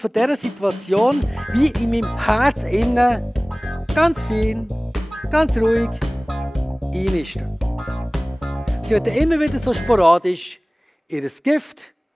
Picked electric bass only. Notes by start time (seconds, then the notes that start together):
1.22 F1
1.48 F1
1.76 G#1
2.02 A#1
2.29 G#1
2.56 A#1
2.82 C2
3.10 G#1
3.36 F1
3.63 F1
3.89 G#1
4.16 A#1
4.42 G#1
4.70 A#1
5.24 G#1
5.49 A#1
5.75 A#1
6.02 C2
6.28 C#2
6.56 C2
6.82 C#2
7.35 G#1
7.61 A#1
7.87 A#1
8.14 C2
8.41 C#2
8.67 A#1
8.95 C2
9.48 G1
9.75 F1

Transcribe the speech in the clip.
von dieser Situation wie in meinem Herz innen ganz fein, ganz ruhig einnisten. Sie werden immer wieder so sporadisch ihr Gift